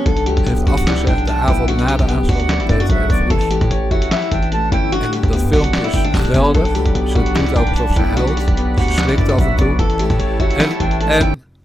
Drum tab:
HH |xxxxx-xxxxxxx-x-|xxxxx-oxxxxxx-x-|xxxxx-xxxxxxx-x-|xxxxx-oxxxxxxxx-|
CP |--------x-------|--------x-------|--------x-------|--------x---x---|
SD |--------o-------|--------o-------|--------o-------|--------o---o---|
BD |o--o--o---o---o-|---o--o---o-o-o-|o--o--o---o---o-|---o--o---o-o-o-|

HH |xxxxx-xxxxxxx-x-|xxxxx-oxxxxxx-x-|xxxxx-xxxxxxx-x-|
CP |--------x-------|--------x-------|--------x-------|
SD |--------o-------|--------o-------|--------o-------|
BD |o--o--o---o---o-|---o--o---o-o-o-|o--o--o---o---o-|